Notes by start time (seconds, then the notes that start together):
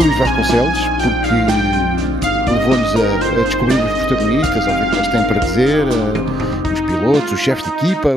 0.00 A#1 G#3 C4 D4 F4 A#5, kick, closed hi-hat, shaker
0.25 A#1 C4 G#5, kick, closed hi-hat, shaker
0.49 D4, snare, closed hi-hat
0.62 G#3 C4 D4 F4
0.73 D#4, closed hi-hat, shaker
0.97 F4 G5, closed hi-hat
1.11 G#3 C4 D4 F4
1.23 D#4 F5, snare, closed hi-hat
1.47 D4 G5, snare, closed hi-hat, shaker
1.73 G#3 C4 D4 F4, closed hi-hat
1.97 D4, snare, closed hi-hat
2.21 G#1 A#3 C4 D#4 G4 F5, kick, closed hi-hat, shaker
2.47 G1 C4 D#5, kick, closed hi-hat, shaker
2.71 D4, snare, closed hi-hat
2.85 A#3 C4 D#4 G4
2.96 D#4 A#4, closed hi-hat, shaker
3.20 F4 C5, closed hi-hat
3.34 A#3 C4 D#4 G#4
3.45 D#4, closed hi-hat
3.68 D4 D#5, snare, closed hi-hat, shaker
3.94 A#3 C4 D#4 G4, closed hi-hat
4.18 D#4, closed hi-hat
4.43 F1 G#3 C4 D#4 G4 F5, kick, closed hi-hat, shaker
4.68 F1 C4, closed hi-hat
4.92 D4, snare, closed hi-hat
5.05 G#3 C4 D#4 A#4
5.17 D#4, closed hi-hat
5.41 F4, kick, closed hi-hat
5.55 G#3 C4 D#4 G4
5.66 D#4, closed hi-hat
5.90 D4, snare, shaker
6.15 G#3 C4 D#4 G4, high tom, shaker
6.28 mid tom
6.40 D#4, mid tom
6.52 floor tom
6.64 F1 D#4, kick, closed hi-hat
6.89 closed hi-hat
7.14 F4, snare, closed hi-hat
7.38 snare, closed hi-hat
7.50 D#4
7.63 D#4, closed hi-hat
7.88 snare, closed hi-hat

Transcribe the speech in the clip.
Luís Vasconcelos, porque levou-nos a, a descobrir os protagonistas, a ouvir o que eles têm para dizer, eh, os pilotos, os chefes de equipa,